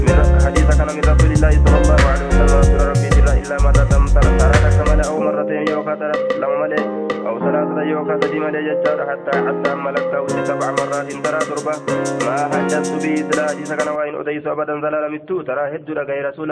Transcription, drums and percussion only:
0.07 kick, shaker
0.24 shaker
0.40 shaker
0.56 cross-stick, shaker
0.71 shaker
0.89 shaker
1.03 cross-stick, shaker
1.19 cross-stick, mid tom, shaker
1.35 kick, shaker
1.52 shaker
1.67 kick, cross-stick, shaker
1.84 shaker
1.99 kick, cross-stick, clap, shaker
2.16 shaker
2.31 shaker
2.48 shaker
2.63 kick, shaker
2.79 shaker
2.95 mid tom, open hi-hat, shaker
3.11 kick, cross-stick, shaker
3.27 shaker
3.44 shaker
3.59 shaker
3.75 cross-stick, mid tom, shaker
3.91 kick, shaker
4.07 shaker
4.22 kick, cross-stick, shaker
4.39 shaker
4.54 kick, cross-stick, clap, shaker
4.71 shaker
4.86 cross-stick, shaker
5.03 shaker
5.67 cross-stick
6.14 cross-stick
6.30 cross-stick
6.78 cross-stick
7.10 cross-stick
8.22 cross-stick
8.86 cross-stick
9.33 cross-stick
9.65 cross-stick
9.97 cross-stick
10.29 shaker
10.45 shaker
10.61 shaker
10.77 cross-stick, shaker
10.93 shaker
11.10 shaker
11.24 cross-stick, shaker
11.41 cross-stick, shaker
11.57 shaker
11.73 shaker
11.88 cross-stick, shaker
12.05 shaker
12.20 cross-stick, shaker
12.37 shaker
12.52 shaker
12.69 shaker
12.84 shaker
13.00 shaker
13.16 shaker
13.32 cross-stick, shaker
13.48 shaker
13.65 shaker
13.80 cross-stick, shaker

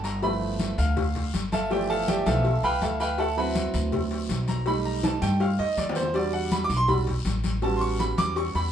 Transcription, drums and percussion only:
0.04 cowbell, high conga, short guiro
0.22 cowbell, high conga, long guiro
0.41 high conga
0.59 cowbell, high conga, short guiro
0.78 short guiro
0.97 cowbell, high conga, low conga, long guiro
1.15 cowbell, high conga, low conga
1.34 cowbell, high conga, short guiro
1.52 cowbell, high conga, short guiro
1.71 cowbell, high conga, long guiro
1.90 high conga
2.08 cowbell, high conga, short guiro
2.26 cowbell, high conga, short guiro
2.44 cowbell, high conga, long guiro
2.63 cowbell, high conga
2.82 cowbell, high conga, short guiro
3.00 cowbell, high conga, short guiro
3.18 cowbell, high conga, long guiro
3.37 high conga
3.55 cowbell, high conga, short guiro
3.74 high conga, short guiro
3.92 cowbell, high conga, low conga, long guiro
4.11 cowbell, high conga
4.29 cowbell, high conga, short guiro
4.48 cowbell, high conga, short guiro
4.66 cowbell, high conga, long guiro
4.86 high conga
5.03 cowbell, high bongo, high conga, short guiro
5.22 cowbell, high conga, short guiro
5.40 cowbell, high conga, long guiro
5.59 cowbell, high conga
5.77 cowbell, high conga, short guiro
5.89 low bongo
5.95 cowbell, high conga, short guiro
6.02 low bongo
6.14 cowbell, high conga, long guiro
6.33 high conga
6.51 cowbell, high conga, short guiro
6.69 high conga, short guiro
6.88 cowbell, high conga, low conga, long guiro
7.07 cowbell, high conga, low conga
7.25 cowbell, high conga, short guiro
7.44 cowbell, high conga, short guiro
7.62 cowbell, high conga, long guiro
7.81 high conga
7.99 cowbell, high conga, short guiro
8.18 cowbell, high conga, short guiro
8.36 cowbell, high conga, long guiro
8.55 cowbell, high conga

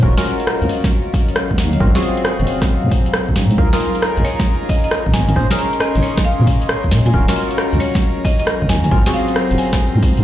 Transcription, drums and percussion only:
0.03 kick
0.18 snare
0.25 open hi-hat
0.40 closed hi-hat
0.47 cross-stick
0.62 closed hi-hat
0.69 open hi-hat
0.84 kick, snare, closed hi-hat
1.14 kick, open hi-hat
1.29 closed hi-hat
1.36 cross-stick
1.51 kick
1.58 snare, open hi-hat
1.73 closed hi-hat
1.80 kick
1.95 snare
2.02 open hi-hat
2.17 closed hi-hat
2.25 cross-stick
2.40 closed hi-hat
2.47 open hi-hat
2.62 kick, cross-stick, snare, closed hi-hat
2.91 kick, open hi-hat
3.06 closed hi-hat
3.14 cross-stick
3.28 kick
3.36 snare, open hi-hat
3.51 closed hi-hat
3.58 kick
3.73 snare
3.80 open hi-hat
3.95 closed hi-hat
4.02 cross-stick
4.17 closed hi-hat
4.25 open hi-hat
4.40 kick, snare, closed hi-hat
4.69 kick, open hi-hat
4.84 closed hi-hat
4.91 cross-stick
5.06 kick
5.14 snare, open hi-hat
5.28 closed hi-hat
5.36 kick
5.51 snare
5.58 open hi-hat
5.73 closed hi-hat
5.80 cross-stick
5.95 closed hi-hat
6.03 open hi-hat
6.17 kick, cross-stick, snare, closed hi-hat
6.47 kick, open hi-hat
6.62 closed hi-hat
6.69 cross-stick
6.84 kick
6.91 snare, open hi-hat
7.06 closed hi-hat
7.14 kick
7.28 snare
7.36 open hi-hat
7.51 closed hi-hat
7.58 cross-stick
7.73 closed hi-hat
7.80 open hi-hat
7.95 kick, snare, closed hi-hat
8.25 kick, open hi-hat
8.40 closed hi-hat
8.47 cross-stick
8.62 kick
8.69 snare, open hi-hat
8.84 closed hi-hat
8.91 kick
9.06 snare
9.14 open hi-hat
9.28 closed hi-hat
9.36 cross-stick
9.51 closed hi-hat
9.58 open hi-hat
9.73 kick, cross-stick, snare, closed hi-hat
10.02 kick, open hi-hat
10.17 closed hi-hat

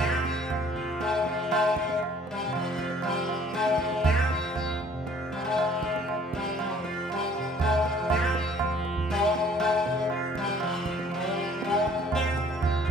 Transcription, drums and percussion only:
0.25 tabla te
0.50 tabla na, tabla ge
0.75 tabla ge
1.00 tabla te
1.26 tabla te
1.52 tabla na
1.76 tabla ke
1.89 tabla te
2.03 tabla na
2.27 tabla te
2.53 tabla na
2.79 tabla ke
2.90 tabla te
3.02 tabla na
3.29 tabla na
3.54 tabla te
3.67 tabla te
3.78 tabla ke
3.92 tabla te
4.04 tabla na, tabla ge
4.30 tabla te
4.56 tabla na, tabla ge
4.81 tabla ge
5.07 tabla te
5.33 tabla te
5.58 tabla na
5.83 tabla ke
5.96 tabla te
6.08 tabla na
6.33 tabla ke
6.46 tabla te
6.59 tabla na
6.85 tabla te
7.10 tabla na
7.35 tabla na
7.60 tabla na, tabla ge
7.86 tabla te
8.10 tabla na, tabla ge
8.35 tabla te
8.59 tabla na, tabla ge
8.85 tabla te
8.97 tabla ge
9.10 tabla te
9.36 tabla te
9.60 tabla na
9.86 tabla te
10.10 tabla na
10.35 tabla ke
10.48 tabla te
10.60 tabla na
10.86 tabla ke
10.99 tabla te
11.12 tabla na
11.37 tabla na
11.62 tabla te
11.74 tabla te
11.87 tabla ke
11.99 tabla te
12.12 tabla na, tabla ge
12.37 tabla te
12.62 tabla na, tabla ge

